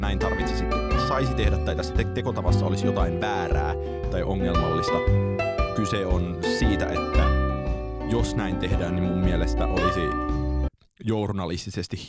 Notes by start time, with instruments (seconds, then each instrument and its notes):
Already playing: upright bass B1, steel-string acoustic guitar D2 A3 C4 F#4, resonator guitar played with a steel bar D5
0.21 steel-string acoustic guitar A3, resonator guitar played with a steel bar A4
0.39 upright bass A1, steel-string acoustic guitar D2 A3 C4 F#4, kick
0.71 steel-string acoustic guitar A3, resonator guitar played with a steel bar D5
0.91 upright bass C2, steel-string acoustic guitar D2 C4, resonator guitar played with a steel bar D5, kick
1.25 steel-string acoustic guitar F#4
1.43 upright bass D2, steel-string acoustic guitar D2, kick
1.80 steel-string acoustic guitar C4
1.95 steel-string acoustic guitar D2, upright bass F#2, kick
2.31 steel-string acoustic guitar A3
2.48 upright bass G2, steel-string acoustic guitar G2 B3 F4 G4, kick
2.82 steel-string acoustic guitar B3
2.98 upright bass F2, steel-string acoustic guitar G2 F4, kick
3.35 steel-string acoustic guitar G4
3.51 upright bass D2, steel-string acoustic guitar G2, kick
3.86 steel-string acoustic guitar F4
4.03 upright bass B1, steel-string acoustic guitar G2, kick
4.40 steel-string acoustic guitar B3
4.54 steel-string acoustic guitar G2 B3 F4, upright bass B2, resonator guitar played with a steel bar D5, kick
4.59 steel-string acoustic guitar G4
4.87 steel-string acoustic guitar B3, resonator guitar played with a steel bar B4, muted upright bass stroke
5.06 steel-string acoustic guitar G2 F4, upright bass G2, kick
5.39 steel-string acoustic guitar G4, resonator guitar played with a steel bar E5, muted upright bass stroke
5.58 upright bass F2, steel-string acoustic guitar G2, resonator guitar played with a steel bar D5, kick
5.94 steel-string acoustic guitar F4
6.10 upright bass E2, steel-string acoustic guitar G2, kick
6.43 steel-string acoustic guitar B3, resonator guitar played with a steel bar A4
6.61 steel-string acoustic guitar D2 C4 D4 F#4, upright bass D2, kick
6.96 steel-string acoustic guitar C4, resonator guitar played with a steel bar D5
7.12 upright bass C2, steel-string acoustic guitar D2 D4, resonator guitar played with a steel bar D5, kick
7.49 steel-string acoustic guitar F#4
7.65 upright bass A1, steel-string acoustic guitar D2, kick
8.00 steel-string acoustic guitar D4
8.17 upright bass G1, steel-string acoustic guitar D2, kick
8.51 steel-string acoustic guitar C4
8.70 upright bass F#1, steel-string acoustic guitar D2 C4 D4 F#4, kick
9.04 steel-string acoustic guitar C4
9.22 upright bass A1, steel-string acoustic guitar D2 D4, kick
9.57 steel-string acoustic guitar F#4
9.76 upright bass B1, steel-string acoustic guitar D2, resonator guitar played with a steel bar D5, kick
10.10 steel-string acoustic guitar D4
10.28 upright bass C2, steel-string acoustic guitar D2, kick
10.63 steel-string acoustic guitar C4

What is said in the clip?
näin tarvitsisi, saisi tehdä tai tässä te- tekotavassa olisi jotain väärää tai ongelmallista. Kyse on siitä, että jos näin tehdään, niin mun mielestä olisi journalistisesti